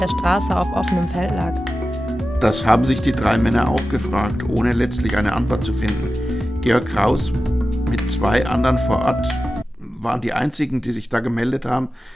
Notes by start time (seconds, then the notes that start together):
Already playing: C#3 B3 F#4 G#4
0.07 C#2 B3 B5, kick, open hi-hat, shaker
0.24 udu
0.33 A5 B5, open hi-hat, shaker
0.50 B3, kick, open hi-hat, shaker
0.60 C#2 G#5, open hi-hat, shaker
0.76 B3, udu
0.88 finger snap, open hi-hat, shaker
1.02 kick, open hi-hat, shaker
1.12 C#2 C#4 F#5, open hi-hat, shaker
1.29 low conga
1.40 E4, kick, open hi-hat, shaker
1.55 open hi-hat, shaker
1.65 F#5, finger snap, open hi-hat, shaker
1.70 E5
1.82 F#4
1.93 open hi-hat, shaker
2.08 B3, open hi-hat, shaker
2.19 D5, kick, open hi-hat, shaker
2.35 udu
2.46 E4, open hi-hat, shaker
2.61 kick, open hi-hat, shaker
2.72 C#2 F#3 C#5, open hi-hat, shaker
2.87 udu
2.98 kick, open hi-hat, shaker
3.13 B3, open hi-hat, low conga, shaker
3.25 C#2, kick, open hi-hat, shaker
3.39 G#3
3.51 F#4, open hi-hat, shaker
3.66 open hi-hat, low conga, shaker
3.77 G#3, finger snap, open hi-hat, shaker
3.93 F#3
4.04 F#4, open hi-hat, shaker
4.19 open hi-hat, shaker
4.29 B1 B2 B3, kick, open hi-hat, shaker
4.45 udu
4.53 A4, open hi-hat
4.57 shaker
4.65 D4
4.71 B3, kick, open hi-hat, shaker
4.83 B1, open hi-hat, shaker
4.97 B3, udu
5.09 finger snap, open hi-hat, shaker
5.24 D4, kick, open hi-hat, shaker
5.35 B1 D4, open hi-hat, shaker
5.50 low conga
5.62 E4, kick, open hi-hat, shaker
5.77 open hi-hat, shaker
5.88 finger snap, open hi-hat, shaker
6.03 F#4
6.14 open hi-hat, shaker
6.29 B3, open hi-hat, shaker
6.41 kick, open hi-hat, shaker
6.56 udu
6.67 E4, open hi-hat, shaker
6.82 kick, open hi-hat, shaker
6.93 B1 F#3, open hi-hat, shaker
7.09 udu
7.20 kick, open hi-hat, shaker
7.34 B3, open hi-hat, low conga, shaker
7.46 B1, kick, open hi-hat, shaker
7.61 A3
7.72 open hi-hat, shaker
7.87 open hi-hat, low conga, shaker
7.98 F#3, finger snap, open hi-hat, shaker
8.25 F#4, open hi-hat, shaker
8.39 open hi-hat, shaker
8.51 B1 B3 E5, kick, open hi-hat, shaker
8.66 udu
8.77 open hi-hat, shaker
8.92 B3, kick, open hi-hat, shaker
9.04 B1, open hi-hat, shaker
9.18 B3, udu
9.30 F#5, finger snap, open hi-hat, shaker
9.44 D4, kick, open hi-hat, shaker
9.56 B1 D4 E5, open hi-hat, shaker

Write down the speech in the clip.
der Straße auf offenem Feld lag? Das haben sich die drei Männer auch gefragt, ohne letztlich eine Antwort zu finden. Georg Kraus mit zwei anderen vor Ort waren die einzigen, die sich da gemeldet haben.